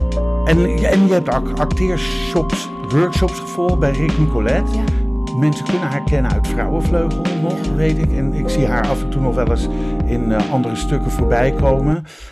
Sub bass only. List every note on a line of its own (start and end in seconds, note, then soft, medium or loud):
0.00 0.89 A#1 medium
1.32 2.25 D#1 loud
2.36 2.49 D#1 loud
3.69 4.05 F1 loud
4.10 4.44 A1 loud
4.49 4.84 A1 medium
4.89 5.23 G#1 loud
6.07 6.42 G#1 medium
6.47 7.17 F1 loud
7.65 8.00 F#1 medium
8.05 9.43 F1 loud
9.48 9.60 F1 medium
9.62 9.97 D#1 loud
10.01 10.36 D#1 loud
10.81 11.16 F#1 loud
11.19 11.93 F1 loud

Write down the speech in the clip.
en, en je hebt ook acteershops, workshops gevolgd bij Rick Nicolet. Ja. Mensen kunnen haar kennen uit Vrouwenvleugel nog, Ja. weet ik. En ik zie haar af en toe nog wel eens in andere stukken voorbij komen.